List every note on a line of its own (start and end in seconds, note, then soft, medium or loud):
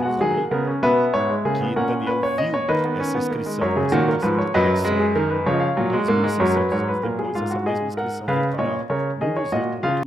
0.03 0.20 G#3 medium
0.03 0.20 F#4 medium
0.03 0.80 F#5 medium
0.21 0.40 D#3 medium
0.21 0.36 F#3 medium
0.21 0.40 G#4 loud
0.37 0.51 A#3 medium
0.51 0.71 C#3 medium
0.51 0.66 B3 medium
0.51 0.71 A#4 medium
0.67 0.82 C#4 medium
0.83 1.02 B2 medium
0.83 1.28 B3 medium
0.83 1.02 B4 loud
0.83 1.73 E5 medium
1.14 1.33 G#2 medium
1.14 1.33 C#5 loud
1.30 1.45 G#3 medium
1.45 1.64 C#3 medium
1.45 1.60 A#3 medium
1.45 1.64 G#4 medium
1.61 1.76 B3 medium
1.76 2.66 A#2 medium
1.76 2.66 C#4 medium
1.76 1.95 A#4 medium
1.76 2.66 F#5 medium
2.07 2.22 B4 medium
2.23 2.38 C#5 medium
2.38 2.53 D#5 loud
2.54 2.69 C#5 medium
2.68 3.58 D#3 medium
2.68 2.84 A#3 medium
2.68 3.58 B4 loud
2.68 3.58 D#5 medium
2.84 2.99 B3 medium
3.00 3.15 C#4 medium
3.15 3.30 B3 medium
3.30 3.45 A#3 medium
3.46 3.61 G#3 medium
3.61 3.81 F#2 medium
3.61 3.76 F#3 medium
3.61 3.76 A#4 medium
3.61 4.37 C#5 medium
3.76 3.91 C#3 medium
3.76 3.91 G#4 medium
3.92 4.11 A#2 medium
3.92 4.11 D#3 loud
3.92 4.07 F#4 loud
4.08 4.23 A#4 medium
4.22 4.42 G#2 medium
4.22 4.42 F3 loud
4.22 4.37 B4 medium
4.38 4.53 C#5 medium
4.54 5.44 F#2 loud
4.54 4.73 F#3 loud
4.54 4.99 B4 loud
4.54 5.44 D#5 loud
4.85 5.04 G#3 loud
5.00 5.15 G#4 medium
5.15 5.35 D#3 loud
5.15 5.31 A#4 medium
5.30 5.46 B4 medium
5.46 5.66 C#3 medium
5.46 5.66 F3 loud
5.46 6.37 C#5 medium
5.46 5.53 F5 medium
5.53 5.60 D#5 medium
5.60 6.37 F5 medium
5.77 5.97 A#2 medium
5.77 5.92 F#3 loud
5.93 6.08 G#3 medium
6.08 6.28 G#2 medium
6.08 6.24 A#3 loud
6.24 6.39 G#3 medium
6.40 6.59 F#2 loud
6.40 7.32 F#3 medium
6.40 6.55 A#4 medium
6.40 6.70 C#5 medium
6.56 6.71 B4 medium
6.72 6.91 G#2 medium
6.72 6.87 C#5 medium
6.88 7.03 B4 medium
7.03 7.23 A#2 medium
7.03 7.18 A#4 medium
7.19 7.34 G#4 medium
7.35 8.26 G#2 medium
7.35 7.50 F4 medium
7.35 7.54 F5 medium
7.51 7.66 F#4 medium
7.66 7.85 G#4 medium
7.66 7.86 D#5 medium
7.97 8.16 A#4 medium
7.97 8.17 F#5 medium
8.28 8.47 C#3 medium
8.28 8.47 B4 medium
8.28 8.47 F5 medium
8.59 8.78 A#2 medium
8.59 8.78 C#5 medium
8.59 8.78 D#5 medium
8.90 9.09 C#3 medium
8.90 9.09 A#4 medium
8.90 9.09 C#5 medium
9.21 9.41 D#3 medium
9.21 9.41 G#4 medium
9.21 9.37 D#5 medium
9.37 9.52 C#5 medium
9.52 9.72 A#2 medium
9.52 9.72 F#4 medium
9.52 9.72 D#5 medium
9.83 10.03 C#3 medium
9.83 10.03 F4 medium
9.83 10.03 F5 medium